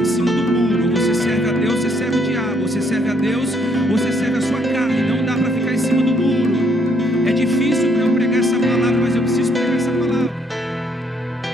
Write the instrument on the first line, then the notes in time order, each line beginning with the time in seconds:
kalimba
Already playing: F4
0.20 F3 A#3
0.47 A#3 F4
0.74 A#3
1.03 F4
1.29 A#3
1.56 C4
1.85 G4
2.10 C4
2.26 G4
2.54 C4
2.81 G4
2.93 C4
3.19 C4
3.48 G4
3.63 A#3
3.74 C4
4.01 G4
4.28 C4
4.43 G4
4.70 C4
4.98 G4
5.10 C4
5.36 C4
5.63 G4
5.79 A#3
5.91 A#3 C4
6.18 F4
6.45 A#3 C4
6.60 F4
6.86 A#3
7.14 F4
7.26 A#3
7.53 C4
7.79 F4
7.95 A3
8.06 A#3 C4
8.35 F4
8.60 A#3 C4
8.75 F4
9.01 A#3
9.28 F4
9.41 A#3
9.67 C4
9.95 F4
10.09 A3
10.21 C4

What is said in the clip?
de cima do muro. Você serve a Deus, você serve o diabo. Você serve a Deus, você serve a sua carne. Não dá para ficar em cima do muro. É difícil para eu pregar essa palavra, mas eu preciso pregar essa palavra.